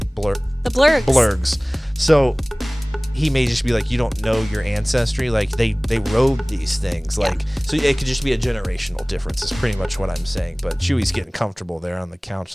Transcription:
Already playing: F1
0.01 kick, closed hi-hat
0.23 closed hi-hat
0.35 cross-stick, closed hi-hat
0.45 F1
0.66 kick, closed hi-hat
0.70 closed hi-hat
0.73 closed hi-hat
0.78 cross-stick, closed hi-hat
0.88 snare, closed hi-hat
1.09 C2, closed hi-hat
1.31 closed hi-hat
1.53 kick, open hi-hat
1.74 G#1, kick, closed hi-hat
1.96 closed hi-hat
2.08 cross-stick, closed hi-hat
2.39 kick, closed hi-hat
2.43 closed hi-hat
2.46 closed hi-hat
2.51 cross-stick, closed hi-hat
2.60 G#1, snare, closed hi-hat
2.82 closed hi-hat
2.94 cross-stick
3.04 closed hi-hat
3.25 open hi-hat
3.47 kick, closed hi-hat
3.68 closed hi-hat
3.80 cross-stick, closed hi-hat
3.90 G#1
4.12 kick, closed hi-hat
4.16 closed hi-hat
4.19 closed hi-hat
4.24 cross-stick, closed hi-hat
4.33 snare, closed hi-hat
4.55 closed hi-hat
4.76 closed hi-hat
4.98 open hi-hat
5.19 G#1, kick, closed hi-hat
5.41 closed hi-hat
5.53 cross-stick, closed hi-hat
5.79 G1
5.84 kick, closed hi-hat
5.88 closed hi-hat
5.91 closed hi-hat
5.96 cross-stick, closed hi-hat
6.06 G#1, snare, closed hi-hat
6.27 closed hi-hat
6.39 cross-stick
6.49 closed hi-hat
6.70 open hi-hat
6.92 kick, closed hi-hat
7.13 closed hi-hat
7.26 cross-stick, closed hi-hat
7.35 G#1
7.57 kick, open hi-hat
7.61 closed hi-hat
7.64 closed hi-hat
7.69 cross-stick, closed hi-hat
7.79 snare, closed hi-hat
8.00 D#1, closed hi-hat
8.22 closed hi-hat
8.43 kick, open hi-hat
8.65 F1, kick, closed hi-hat
8.86 closed hi-hat
8.99 cross-stick, closed hi-hat
9.25 E1
9.30 kick, closed hi-hat
9.34 closed hi-hat
9.37 closed hi-hat
9.42 cross-stick, closed hi-hat
9.51 F1, snare, closed hi-hat
9.73 closed hi-hat
9.85 cross-stick
9.94 closed hi-hat
10.16 open hi-hat
10.37 kick, closed hi-hat
10.59 closed hi-hat
10.71 cross-stick, closed hi-hat
10.81 F2
11.02 kick, closed hi-hat
11.06 closed hi-hat
11.09 closed hi-hat
11.14 cross-stick, closed hi-hat

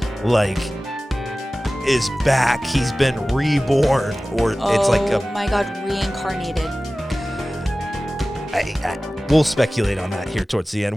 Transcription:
Already playing: G4
0.02 A1 B2 A3 D4 G4 C5, kick, closed hi-hat
0.17 muted clean electric guitar stroke, closed hi-hat
0.29 muted clean electric guitar stroke, closed hi-hat
0.43 C2 D4 G4 D5, closed hi-hat
0.56 A1 B2 D4 G4 C5, kick, snare, clap
0.71 D4 G4 D5, closed hi-hat
0.83 D4 G4 C5 A5, closed hi-hat
0.98 muted clean electric guitar stroke, closed hi-hat
1.11 A2 B2 D4 G4 C5 G5, kick, closed hi-hat
1.26 D4 G4 C5, closed hi-hat
1.38 D4 G4 D5, closed hi-hat
1.53 A1, muted clean electric guitar stroke, closed hi-hat
1.65 C2 B3 D4 G4 A4 C6, kick, snare, clap
1.81 D4 G4 D5, closed hi-hat
1.93 G1 D4 G4 C5, closed hi-hat
2.07 B5, muted clean electric guitar stroke, closed hi-hat
2.20 C2 C3 A#3 D#4 F4 A#4 D5 A#5, kick, closed hi-hat
2.34 muted clean electric guitar stroke, closed hi-hat
2.48 muted clean electric guitar stroke, closed hi-hat
2.62 E2 D#4 F4 C5 A5, closed hi-hat
2.75 D#2 A#3 D#4 F4 A#4 G5, kick, snare, clap
2.89 D#4 F4 C5, closed hi-hat
3.01 F1 F3 G#3 A#3 D#4 G4 G#4 A#4 D#5, closed hi-hat
3.14 G5, muted clean electric guitar stroke, closed hi-hat
3.18 F5
3.29 G5, muted clean electric guitar stroke, kick, closed hi-hat
3.43 D#4 G#4 A#4, closed hi-hat
3.56 F1 D#4 G#4 C5 D#5, closed hi-hat
3.71 muted clean electric guitar stroke, closed hi-hat
3.83 G1 A#3 G4 G#4 C5, muted clean electric guitar stroke, kick, snare, clap
3.98 D#4 G#4 C5, closed hi-hat
4.10 A#1 D#4 G#4 A#4, closed hi-hat
4.25 muted clean electric guitar stroke, closed hi-hat
4.37 A1 A3 C4 D4 G4 B4 C5 D5, kick, closed hi-hat
4.52 muted clean electric guitar stroke, closed hi-hat
4.65 muted clean electric guitar stroke, closed hi-hat
4.79 C2 D4 G4 D5, closed hi-hat
4.92 A1 C4 G4 B4 E5, muted clean electric guitar stroke, kick, snare, clap
5.06 D4 G4 D5, closed hi-hat
5.19 D4 G4 C5 F#5, closed hi-hat
5.34 muted clean electric guitar stroke, closed hi-hat
5.47 A2 C4 G4 B4 D5 G5, kick, closed hi-hat
5.61 D4 G4 C5, closed hi-hat
5.74 D4 G4 D5, closed hi-hat
5.89 A1, muted clean electric guitar stroke, closed hi-hat
6.02 C2 C4 G4 B4 E5 F#5, kick, snare, clap
6.16 D4 G4 D5, closed hi-hat
6.29 G1 D4 G4 C5, closed hi-hat
6.43 muted clean electric guitar stroke, closed hi-hat
6.56 C2 C3 A#3 D#4 F4 A#4 D5 F5, kick, closed hi-hat
6.71 muted clean electric guitar stroke, closed hi-hat
6.84 muted clean electric guitar stroke, closed hi-hat
6.98 D#2 D#4 F4 C5, closed hi-hat
7.11 C2 A#3 D#4 F4 D5 F5, kick, snare, clap
7.25 D#4 F4 C5, closed hi-hat
7.38 F1 F3 G#3 A#3 D#4 F4 G#4 A#4 D#5, closed hi-hat
7.53 muted clean electric guitar stroke, closed hi-hat
7.65 G#5, muted clean electric guitar stroke, kick, closed hi-hat
7.79 D#4 G#4 A#4, closed hi-hat
7.92 E1 D#4 G#4 C5, closed hi-hat
8.07 muted clean electric guitar stroke, closed hi-hat
8.20 F1 A#3 G4 G#4 A#4, muted clean electric guitar stroke, kick, snare, clap
8.34 G1 D#4 G#4 C5, closed hi-hat
8.47 D#4 G#4 A#4, open hi-hat
8.62 G#1, muted clean electric guitar stroke, closed hi-hat
8.74 A1 D4 G4 C5, kick, closed hi-hat
8.89 C4 G4 B4 D5, muted clean electric guitar stroke, closed hi-hat
9.02 C4 G4 B4 D5, muted clean electric guitar stroke, closed hi-hat
9.16 C2 D4 G4 D5, closed hi-hat
9.30 A1, kick, snare, clap
9.44 D4 G4 D5, closed hi-hat
9.56 C4 D4 G4 B4 C5 D5, closed hi-hat
9.71 muted clean electric guitar stroke, closed hi-hat
9.84 A2, muted clean electric guitar stroke, kick, closed hi-hat
9.98 D4 G4 C5, closed hi-hat
10.11 C4 D4 G4 B4 D5, closed hi-hat
10.25 A1, muted clean electric guitar stroke, closed hi-hat
10.38 C2, muted clean electric guitar stroke, kick, clap

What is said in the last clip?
like is back. He's been reborn, or oh it's like a. my god, reincarnated. I, I, we'll speculate on that here towards the end.